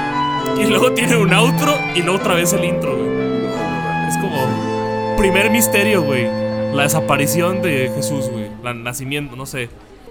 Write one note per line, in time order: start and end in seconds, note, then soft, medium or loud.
0.00 0.37 D3 medium
0.00 0.39 D3 medium
0.00 0.37 B3 medium
0.00 0.36 E4 medium
0.00 0.38 B4 medium
0.00 0.41 B4 medium
0.00 0.12 G#5 loud
0.13 0.40 B5 loud
0.36 1.52 A3 medium
0.36 1.53 E4 medium
0.36 1.53 C5 medium
0.40 0.97 C3 medium
0.40 0.94 C3 medium
0.40 0.97 A4 medium
0.40 0.72 E5 loud
0.70 0.98 C5 medium
0.98 1.54 E3 medium
0.98 1.59 E3 medium
0.98 1.59 C5 medium
0.98 1.06 A5 medium
1.28 1.34 G5 loud
1.44 1.59 A5 medium
1.54 2.19 D3 medium
1.54 2.15 A3 medium
1.54 2.17 D4 medium
1.54 2.18 B4 medium
1.54 2.21 B4 medium
1.54 1.90 G5 loud
1.59 2.16 D3 medium
1.88 2.04 F5 medium
2.05 2.12 D5 medium
2.16 2.87 E2 medium
2.16 3.50 A3 soft
2.16 3.50 C4 soft
2.16 3.51 C5 soft
2.16 2.86 C5 medium
2.16 2.28 E5 medium
2.21 2.82 E2 medium
2.52 2.60 D5 medium
2.85 3.55 C2 medium
2.85 3.52 C2 medium
2.85 3.55 A4 medium
2.85 2.92 C5 medium
3.04 3.22 D5 medium
3.21 3.57 E5 medium
3.51 4.27 B3 soft
3.51 4.28 D4 soft
3.51 4.29 B4 soft
3.51 3.64 B4 medium
3.55 4.30 E2 medium
3.55 4.28 E2 medium
3.55 4.31 G#5 medium
4.31 8.29 A2 medium
4.31 8.28 C5 medium
4.31 8.29 A5 medium
4.39 8.36 A3 medium
4.46 8.43 C4 medium
4.53 8.50 E4 medium
4.60 8.57 A4 medium
4.67 8.64 E5 medium